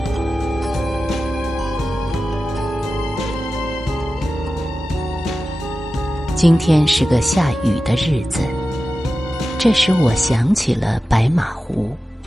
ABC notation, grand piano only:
X:1
M:6/8
L:1/8
Q:3/8=58
K:Abmix
V:1 name="Grand piano" clef=bass
[G,A,C] [G,A,C] [G,A,C] [G,A,C] [G,A,C] [G,A,C] | [G,A,C] [G,A,C] [G,A,C] [G,A,C] [G,A,C] [G,A,C] | [E,G,D] [E,G,D] [E,G,D] [E,G,D] [E,G,D] [E,G,D] | [E,G,D] [E,G,D] [E,G,D] [E,G,D] [E,G,D] [E,G,D] |
[E,G,C] [E,G,C] [E,G,C] [E,G,C] [E,G,C] [E,G,C] |]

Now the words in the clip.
今天是个下雨的日子，这使我想起了白马湖，